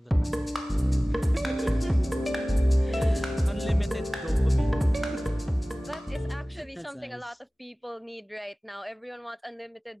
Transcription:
0.11 detuned saw bass A1, ambient pad A3, tine electric piano D4, kick
0.25 ambient pad G4 E5, shaker
0.33 cross-stick, cabasa
0.47 shaker
0.56 finger snap
0.70 detuned saw bass G1, ambient pad C5, shaker
0.78 detuned saw bass C2, cabasa
0.92 shaker
1.00 detuned saw bass A1
1.14 cross-stick
1.23 kick, cabasa
1.37 synth pluck D5, shaker
1.45 tine electric piano C4, finger snap
1.59 cross-stick, shaker
1.67 detuned saw bass A1, cross-stick, cabasa
1.81 shaker
1.90 kick
2.04 shaker
2.12 cross-stick, cabasa
2.26 synth pluck D5, shaker
2.34 synth pluck D5, finger snap
2.48 detuned saw bass G1, shaker
2.57 detuned saw bass C2, cabasa
2.71 shaker
2.93 synth pluck E5, shaker
3.02 kick, cross-stick, cabasa
3.15 shaker
3.24 finger snap
3.38 kick, shaker
3.46 cabasa
3.60 shaker
3.69 detuned saw bass A1, kick
3.83 ambient pad F4, shaker
3.91 cross-stick, cabasa
4.05 ambient pad D5, shaker
4.14 finger snap
4.28 detuned saw bass G1, shaker
4.36 detuned saw bass C2, ambient pad F5, cabasa
4.50 shaker
4.58 detuned saw bass A1, tine electric piano D4
4.73 cross-stick
4.81 kick, cabasa
4.94 synth pluck D5, shaker
5.03 finger snap
5.17 cross-stick, shaker
5.26 detuned saw bass A1, cross-stick, cabasa
5.40 shaker
5.48 kick
5.62 shaker
5.71 cross-stick, cabasa
5.85 shaker
5.93 finger snap
6.07 detuned saw bass G1, shaker
6.15 detuned saw bass C2, synth pluck A4, cabasa
6.30 shaker
6.52 shaker
6.60 detuned saw bass A1, synth pluck A4, kick, cross-stick, cabasa
6.74 synth pluck A4, shaker
6.83 finger snap
6.96 detuned saw bass E1, kick, shaker
7.06 cabasa
7.19 detuned saw bass C2, shaker

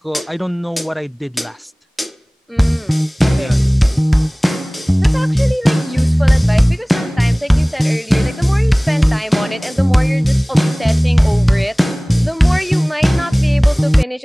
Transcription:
0.15 closed hi-hat
0.76 closed hi-hat
1.37 closed hi-hat
1.99 closed hi-hat
2.59 fingered electric bass D#2, kick, open hi-hat
2.89 fingered electric bass D#3, open hi-hat
3.20 fingered electric bass C2, snare, open hi-hat
3.50 fingered electric bass C2, open hi-hat
3.81 kick, open hi-hat
3.97 fingered electric bass D#3
4.13 kick, open hi-hat
4.43 snare, open hi-hat
4.74 open hi-hat
4.89 fingered electric bass F#2
5.04 fingered electric bass D#3, kick, open hi-hat
5.35 fingered electric bass C2, open hi-hat
5.65 fingered electric bass D#3, snare, open hi-hat
5.97 fingered electric bass D#2, open hi-hat
6.28 kick, open hi-hat
6.43 fingered electric bass A#1
6.58 kick, open hi-hat
6.90 snare, open hi-hat
7.18 fingered electric bass A#1, open hi-hat
7.50 fingered electric bass D#2, kick, open hi-hat
7.80 fingered electric bass D#3, open hi-hat
8.11 fingered electric bass C2, snare, open hi-hat
8.42 fingered electric bass C2, open hi-hat
8.72 kick, open hi-hat
8.87 fingered electric bass D#3
9.02 kick, open hi-hat
9.32 snare, open hi-hat
9.62 open hi-hat
9.78 fingered electric bass F#2
9.94 fingered electric bass D#3, kick, open hi-hat
10.24 fingered electric bass C2, open hi-hat
10.55 fingered electric bass D#3, snare, open hi-hat
10.85 fingered electric bass D#2, open hi-hat
11.18 kick, open hi-hat
11.31 fingered electric bass A#1
11.48 kick, open hi-hat
11.78 snare, open hi-hat
12.10 fingered electric bass A#1, open hi-hat
12.41 fingered electric bass D#2, kick, open hi-hat
12.71 fingered electric bass D#3, open hi-hat
13.02 fingered electric bass C2, snare, open hi-hat
13.32 fingered electric bass C2, open hi-hat
13.63 kick, open hi-hat
13.79 fingered electric bass D#3
13.94 kick, open hi-hat

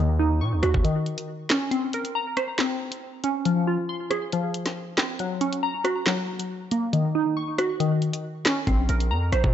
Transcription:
Already playing: 808-style bass D#2, synth pluck D#3
0.19 synth pluck D#4
0.41 808-style bass A#2, synth pluck C#6
0.53 808-style bass D#2
0.63 808-style bass D#2, synth pluck F#4, cross-stick, closed hi-hat
0.74 808-style bass D#2, kick
0.84 synth pluck D#3, closed hi-hat
1.06 closed hi-hat
1.18 closed hi-hat
1.50 synth pluck C#4, snare, clap, closed hi-hat
1.71 synth pluck C4, closed hi-hat
1.93 synth pluck A#4, closed hi-hat
2.05 closed hi-hat
2.15 synth pluck A#5
2.37 synth pluck C5, cross-stick, closed hi-hat
2.58 synth pluck C4, snare, clap
2.92 closed hi-hat
3.24 synth pluck C#4, closed hi-hat
3.45 synth pluck F3, closed hi-hat
3.67 synth pluck F4
3.89 synth pluck C6
4.10 synth pluck G#4, cross-stick, closed hi-hat
4.32 synth pluck F3, closed hi-hat
4.54 closed hi-hat
4.66 snare, closed hi-hat
4.97 synth pluck C4, snare, clap, closed hi-hat
5.19 synth pluck F#3, closed hi-hat
5.41 synth pluck C#4, closed hi-hat
5.53 closed hi-hat
5.63 synth pluck A#5
5.84 synth pluck F#4, cross-stick, closed hi-hat
6.06 synth pluck F#3, snare, clap
6.39 closed hi-hat
6.71 synth pluck A#3, closed hi-hat
6.93 synth pluck D#3, closed hi-hat
7.15 synth pluck D#4
7.37 synth pluck C#6
7.58 synth pluck F#4, cross-stick, closed hi-hat
7.80 synth pluck D#3, closed hi-hat
8.02 closed hi-hat
8.13 closed hi-hat
8.45 synth pluck C#4, snare, clap, closed hi-hat
8.67 808-style bass A#1, synth pluck C4, kick, closed hi-hat
8.89 808-style bass A#1, synth pluck A#4, closed hi-hat
9.00 closed hi-hat
9.11 808-style bass F2, synth pluck A#5
9.32 808-style bass A#1, synth pluck C5, cross-stick, closed hi-hat
9.44 808-style bass A#2, kick

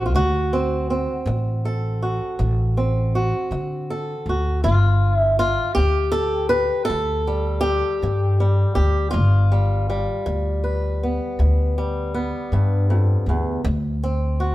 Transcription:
Already playing: upright bass A1, steel-string acoustic guitar C4 G4
0.06 steel-string acoustic guitar F4
0.13 upright bass D2, steel-string acoustic guitar D2 F#4
0.53 steel-string acoustic guitar C4
0.90 steel-string acoustic guitar C4
1.26 upright bass A1, steel-string acoustic guitar D2
1.65 steel-string acoustic guitar A4
2.02 steel-string acoustic guitar F#4
2.39 upright bass A1, steel-string acoustic guitar D2
2.77 steel-string acoustic guitar C4
3.15 steel-string acoustic guitar F#4
3.51 steel-string acoustic guitar D2, upright bass D3
3.90 steel-string acoustic guitar A4
4.26 upright bass D2, steel-string acoustic guitar F#4
4.64 upright bass G1, steel-string acoustic guitar G2 F4
5.16 steel-string acoustic guitar E4
5.39 steel-string acoustic guitar F4
5.75 upright bass D2, steel-string acoustic guitar G4
5.79 steel-string acoustic guitar G2
6.12 steel-string acoustic guitar A4
6.49 steel-string acoustic guitar B4
6.85 steel-string acoustic guitar A4
6.89 upright bass D2, steel-string acoustic guitar G2
7.27 steel-string acoustic guitar G3
7.61 steel-string acoustic guitar G4
8.02 upright bass G2, steel-string acoustic guitar G2
8.40 steel-string acoustic guitar G3
8.75 upright bass D2, steel-string acoustic guitar G4
9.11 upright bass G1, steel-string acoustic guitar G2 F4
9.52 steel-string acoustic guitar G3
9.90 steel-string acoustic guitar G3
10.26 upright bass D2, steel-string acoustic guitar G2
10.64 steel-string acoustic guitar B4
11.03 steel-string acoustic guitar B3
11.39 upright bass D2, steel-string acoustic guitar G2
11.78 steel-string acoustic guitar G3
12.14 steel-string acoustic guitar B3
12.52 upright bass G2, steel-string acoustic guitar G2
12.90 steel-string acoustic guitar F2
13.26 upright bass D2, steel-string acoustic guitar E2
13.64 upright bass D2, steel-string acoustic guitar D2
14.03 steel-string acoustic guitar C4
14.40 steel-string acoustic guitar F#4

